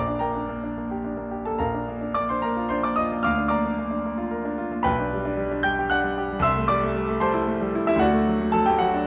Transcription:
0.00 1.56 A#1 medium
0.00 0.20 D5 medium
0.00 0.18 A#5 medium
0.00 0.22 D6 medium
0.08 0.30 D4 soft
0.19 0.44 A#3 soft
0.19 1.13 A#4 medium
0.19 1.13 G5 medium
0.19 1.16 A#5 medium
0.35 0.58 D4 soft
0.49 0.71 A#3 soft
0.64 0.85 D4 soft
0.78 0.99 A#3 soft
0.91 1.13 G4 soft
1.04 1.26 D4 soft
1.17 1.40 A#3 soft
1.31 1.54 G4 soft
1.45 1.60 A#3 soft
1.45 1.59 A4 medium
1.45 1.60 A5 medium
1.58 3.22 A#1 medium
1.58 2.12 A#4 medium
1.58 2.12 F5 soft
1.58 2.16 A#5 medium
1.74 1.97 D4 soft
1.88 2.11 A#3 soft
2.01 2.24 D4 soft
2.14 2.38 A#3 soft
2.14 2.28 D5 medium
2.14 2.29 D6 medium
2.29 2.52 D4 soft
2.29 2.43 C5 medium
2.29 2.43 C6 medium
2.42 2.66 A#3 soft
2.42 2.69 A#4 medium
2.42 2.70 A#5 medium
2.57 2.79 F4 soft
2.69 2.93 D4 soft
2.69 2.83 C5 medium
2.69 2.84 C6 medium
2.83 3.07 A#3 soft
2.83 2.98 D5 medium
2.83 2.98 D6 medium
2.96 3.20 F4 soft
2.96 3.23 D#5 medium
2.96 3.25 D#6 medium
3.12 3.26 A#3 soft
3.23 4.82 D2 medium
3.23 3.50 F5 medium
3.23 3.47 D6 medium
3.23 3.51 F6 medium
3.38 3.60 D4 soft
3.48 3.73 A#3 medium
3.48 4.40 D5 medium
3.48 4.40 A#5 medium
3.48 4.43 D6 medium
3.65 3.87 D4 soft
3.79 4.00 A#3 soft
3.91 4.13 D4 soft
4.06 4.27 A#3 medium
4.18 4.40 F4 medium
4.31 4.53 A#4 medium
4.45 4.67 D4 soft
4.58 4.80 F4 medium
4.72 4.86 A#3 soft
4.83 6.40 B1 medium
4.83 5.62 B4 medium
4.83 5.62 G5 medium
4.83 5.65 B5 loud
4.99 5.21 D4 medium
5.13 5.35 G3 medium
5.25 5.47 D4 medium
5.37 5.60 G3 medium
5.51 5.74 D4 medium
5.63 5.87 G3 medium
5.63 5.90 G5 medium
5.63 5.91 G6 loud
5.79 6.00 G4 medium
5.90 6.13 D4 medium
5.90 6.40 F#5 medium
5.90 6.43 F#6 loud
6.04 6.26 G3 medium
6.18 6.39 G4 medium
6.32 6.45 G3 medium
6.39 7.94 C2 medium
6.39 6.68 E5 medium
6.39 6.68 C6 medium
6.39 6.69 E6 loud
6.57 6.78 A3 medium
6.68 6.91 G3 medium
6.68 7.18 D5 medium
6.68 7.21 D6 loud
6.82 7.04 A3 medium
6.96 7.17 G3 medium
7.08 7.30 A3 medium
7.20 7.43 G3 medium
7.20 7.71 C5 medium
7.20 7.71 A5 medium
7.20 7.74 C6 loud
7.34 7.56 E4 medium
7.47 7.69 A3 medium
7.61 7.83 G3 medium
7.75 7.87 E4 medium
7.87 8.01 G3 medium
7.87 8.00 E4 medium
7.87 8.01 E5 loud
7.96 9.04 D2 medium
7.96 8.53 F#5 loud
8.01 8.50 F#4 medium
8.01 8.50 D5 medium
8.13 8.35 A3 medium
8.27 8.49 F#3 medium
8.40 8.62 A3 medium
8.52 8.76 F#3 medium
8.52 8.66 A4 medium
8.52 8.67 A5 loud
8.66 8.90 A3 medium
8.66 8.80 G4 medium
8.66 8.81 G5 medium
8.79 9.04 F#3 medium
8.79 9.06 F#4 medium
8.79 9.06 F#5 loud
8.94 9.06 D4 medium

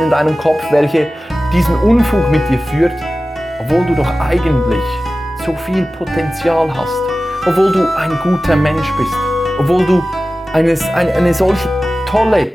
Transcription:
0.00 1.27 E2 medium
0.00 1.99 B3 medium
0.00 1.64 C#4 medium
0.00 0.62 E4 medium
0.00 0.96 F#4 medium
0.00 0.31 A#5 medium
0.28 2.25 G#4 medium
0.28 1.06 G#5 medium
0.62 1.36 E4 medium
0.97 2.33 F#4 medium
1.30 3.65 B1 medium
1.30 3.07 D#4 medium
1.30 2.01 B5 medium
1.65 4.03 C#4 medium
1.99 4.37 B3 medium
1.99 2.67 G#5 medium
2.34 3.35 F#4 medium
2.67 4.64 G#4 medium
2.67 3.38 F#5 medium
3.01 3.76 E4 medium
3.36 4.71 F#4 medium
3.36 3.71 E5 medium
3.69 6.03 B1 medium
3.69 5.45 D#4 medium
3.69 4.40 F#5 medium
4.04 6.13 C#4 medium
4.37 6.74 B3 medium
4.37 5.74 B5 medium
4.71 5.73 F#4 medium
5.06 7.03 G#4 medium
5.39 7.66 E4 medium
5.73 7.08 F#4 medium
6.07 8.41 G1 medium
6.07 6.47 D4 medium
6.07 6.76 G5 medium
6.41 8.50 C#4 medium
6.75 9.12 B3 medium
6.75 7.11 B5 medium
7.08 7.48 F#4 medium
7.08 7.44 D6 medium
7.42 8.16 G4 medium
7.42 8.12 E6 medium
7.76 10.02 E4 medium
8.10 9.45 F#4 medium
8.10 8.46 D6 medium
8.44 10.77 G1 medium
8.44 8.83 D4 medium
8.44 9.83 C#6 medium
8.77 11.21 C#4 medium
9.12 11.21 B3 medium
9.45 9.85 F#4 medium
9.79 10.53 G4 medium
9.79 10.57 B5 medium
10.13 10.80 E4 medium
10.47 11.82 F#4 medium
10.80 12.44 C2 medium
10.80 12.44 E4 medium
10.80 11.52 E5 medium
11.15 11.55 C4 medium
11.49 12.44 B3 medium
11.49 11.86 G5 medium
11.82 12.22 F#4 medium
11.82 12.20 B5 medium
12.16 12.44 G4 medium
12.16 12.44 A5 medium

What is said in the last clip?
in deinem Kopf, welche diesen Unfug mit dir führt, obwohl du doch eigentlich so viel Potenzial hast, obwohl du ein guter Mensch bist, obwohl du eine, eine, eine solche tolle